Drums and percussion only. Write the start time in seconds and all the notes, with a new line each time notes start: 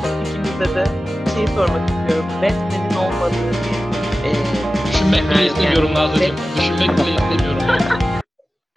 0.04 closed hi-hat
0.25 closed hi-hat
0.44 snare, closed hi-hat
0.65 kick, closed hi-hat
0.86 kick, closed hi-hat
1.06 closed hi-hat
1.26 snare, closed hi-hat
1.47 kick, open hi-hat
1.67 kick, closed hi-hat
1.88 kick, closed hi-hat
2.09 snare, closed hi-hat
2.29 closed hi-hat
2.49 kick, closed hi-hat
2.70 closed hi-hat
2.90 snare, closed hi-hat
3.12 open hi-hat
3.31 snare
3.52 snare
3.62 snare
3.72 snare
3.92 snare
4.02 snare
4.12 kick, snare
4.33 snare
4.43 snare
4.53 snare
4.74 snare
4.85 snare
4.95 kick, crash
5.15 kick, ride
5.35 snare, ride
5.55 snare, ride
5.75 kick, ride
5.96 ride
6.15 snare, ride
6.37 open hi-hat, ride
6.57 hi-hat pedal, ride
6.78 ride
6.97 snare, ride
7.18 kick, ride
7.39 kick, ride
7.60 ride
7.79 snare, ride
8.01 kick, open hi-hat, ride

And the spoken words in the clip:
İkinize de şeyi sormak istiyorum. Batman'in olmadığı bir e, Düşünmek Senaryo, bile istemiyorum yani Nazlıcığım. Bat- Düşünmek bile istemiyorum yani.